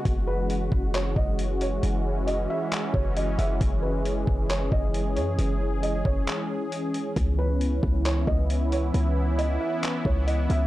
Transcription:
0.00 7.12 G#3 medium
0.00 3.57 F#4 medium
0.05 0.69 F#1 loud
0.05 7.12 E3 medium
0.05 10.66 C#4 medium
0.05 kick loud
0.05 closed hi-hat medium
0.27 0.90 B4 medium
0.50 closed hi-hat medium
0.72 1.15 F#1 loud
0.72 kick medium
0.94 1.15 C#5 medium
0.94 clap loud
0.94 closed hi-hat medium
1.16 1.80 F#1 loud
1.16 1.58 D#5 medium
1.16 kick medium
1.39 closed hi-hat medium
1.61 1.82 C#5 medium
1.61 closed hi-hat medium
1.83 2.47 F#1 loud
1.83 closed hi-hat medium
2.27 2.48 D#5 medium
2.27 closed hi-hat medium
2.50 2.92 E5 medium
2.72 clap medium
2.72 closed hi-hat medium
2.93 3.37 F#1 loud
2.93 3.15 C#5 medium
2.93 kick medium
3.17 3.38 D#5 medium
3.17 closed hi-hat medium
3.39 3.60 F#1 loud
3.39 3.60 E5 medium
3.39 closed hi-hat medium
3.61 4.25 F#1 loud
3.61 7.13 G#4 medium
3.61 kick loud
3.61 closed hi-hat medium
3.83 4.45 B4 medium
4.05 closed hi-hat medium
4.27 4.70 F#1 loud
4.27 kick medium
4.50 4.71 C#5 medium
4.50 clap loud
4.50 closed hi-hat medium
4.72 5.18 F#1 loud
4.72 5.14 D#5 medium
4.72 kick medium
4.94 closed hi-hat medium
5.16 5.37 F#2 loud
5.16 5.37 C#5 medium
5.16 closed hi-hat medium
5.39 6.03 F#1 loud
5.39 closed hi-hat medium
5.83 6.04 D#5 medium
5.83 closed hi-hat medium
6.05 6.27 F#1 loud
6.05 6.68 C#5 medium
6.05 kick medium
6.27 clap loud
6.27 closed hi-hat medium
6.72 closed hi-hat medium
6.94 closed hi-hat medium
7.16 7.80 C#2 loud
7.16 10.66 E3 medium
7.16 10.66 B3 medium
7.16 10.66 E4 medium
7.16 kick loud
7.16 closed hi-hat medium
7.39 8.01 B4 medium
7.61 closed hi-hat medium
7.83 8.26 C#2 loud
7.83 kick loud
8.05 8.27 C#5 medium
8.05 clap loud
8.05 closed hi-hat medium
8.27 8.91 C#2 loud
8.27 8.69 D#5 medium
8.27 kick medium
8.50 closed hi-hat medium
8.72 8.93 C#5 medium
8.72 closed hi-hat medium
8.94 9.58 C#2 loud
8.94 closed hi-hat medium
9.38 9.60 D#5 medium
9.38 closed hi-hat medium
9.61 10.03 E5 medium
9.83 clap loud
9.83 closed hi-hat medium
10.05 10.48 C#2 loud
10.05 10.26 C#5 medium
10.05 kick medium
10.27 10.48 D#5 medium
10.27 closed hi-hat medium
10.50 10.66 C#2 loud
10.50 10.66 E5 medium
10.50 closed hi-hat medium

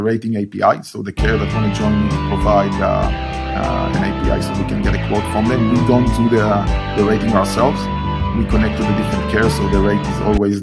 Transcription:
1.18 1.44 D2 medium
1.18 2.99 D3 medium
1.18 3.00 G3 medium
1.18 3.00 D4 medium
1.18 3.01 G4 medium
1.18 3.01 A4 medium
1.18 kick loud
1.18 closed hi-hat medium
1.49 1.75 A1 medium
1.49 closed hi-hat medium
1.54 1.83 A4 medium
1.80 2.06 D2 medium
1.80 closed hi-hat medium
1.84 2.10 C5 medium
2.10 2.36 D2 medium
2.10 2.75 B4 medium
2.10 snare medium
2.10 closed hi-hat medium
2.41 2.67 D3 medium
2.41 kick medium
2.41 closed hi-hat medium
2.72 2.97 D2 medium
2.72 3.02 A4 medium
2.72 closed hi-hat medium
3.02 3.28 C2 medium
3.02 4.83 C3 medium
3.02 4.84 E3 medium
3.02 4.84 G3 medium
3.02 4.84 C4 medium
3.02 4.85 E4 loud
3.02 3.63 G4 medium
3.02 kick medium
3.02 closed hi-hat medium
3.32 3.58 C2 medium
3.32 closed hi-hat medium
3.62 3.88 C2 medium
3.62 3.92 B4 medium
3.62 closed hi-hat medium
3.92 4.19 C2 medium
3.92 4.57 A4 medium
3.92 snare medium
3.92 closed hi-hat medium
4.24 4.49 G2 medium
4.24 kick medium
4.24 closed hi-hat medium
4.53 4.79 G1 medium
4.53 closed hi-hat medium
4.84 5.11 A1 medium
4.84 6.66 A2 medium
4.84 6.66 E3 medium
4.84 6.69 A3 medium
4.84 6.67 C#4 medium
4.84 6.67 E4 medium
4.84 kick medium
4.84 closed hi-hat medium
5.15 5.41 E1 medium
5.15 5.22 A4 medium
5.15 closed hi-hat medium
5.24 5.29 B4 medium
5.29 5.46 A4 medium
5.44 5.71 A1 medium
5.44 5.52 C#5 medium
5.44 closed hi-hat medium
5.53 5.58 D5 medium
5.59 5.76 C#5 medium
5.75 6.02 A1 medium
5.75 6.39 B4 medium
5.75 snare loud
5.75 closed hi-hat medium
6.06 6.32 A2 medium
6.06 kick medium
6.06 closed hi-hat medium
6.36 6.62 A1 medium
6.36 6.67 A4 medium
6.36 closed hi-hat soft
6.67 6.93 G1 medium
6.67 8.49 G2 medium
6.67 8.49 D3 medium
6.67 8.51 G3 medium
6.67 8.50 B3 medium
6.67 8.51 D4 medium
6.67 7.30 G4 medium
6.67 kick loud
6.67 closed hi-hat medium
6.98 7.24 G1 medium
6.98 closed hi-hat medium
7.28 7.54 G1 medium
7.28 7.61 A4 medium
7.28 closed hi-hat medium
7.58 7.85 G1 medium
7.58 8.25 B4 medium
7.58 snare soft
7.75 snare soft
7.88 8.15 D2 medium
8.04 mid tom medium
8.18 8.45 C2 medium
8.18 mid tom medium
8.35 floor tom medium
8.50 8.77 D2 medium
8.50 10.32 D3 medium
8.50 10.32 G3 medium
8.50 10.33 A3 medium
8.50 10.34 D4 medium
8.50 kick loud
8.50 closed hi-hat medium
8.79 9.06 A1 medium
8.79 closed hi-hat medium
8.84 9.14 A4 medium
9.11 9.37 D2 medium
9.11 closed hi-hat medium
9.15 9.45 C5 medium
9.40 9.67 D2 medium
9.40 snare loud
9.40 closed hi-hat medium
9.46 10.07 B4 medium
9.73 9.99 D3 medium
9.73 kick medium
9.73 closed hi-hat medium
10.03 10.29 B1 medium
10.03 10.36 A4 medium
10.03 closed hi-hat medium
10.32 10.38 C2 medium
10.32 10.38 C3 medium
10.32 10.38 G3 medium
10.32 10.38 C4 medium
10.32 kick loud
10.32 closed hi-hat medium

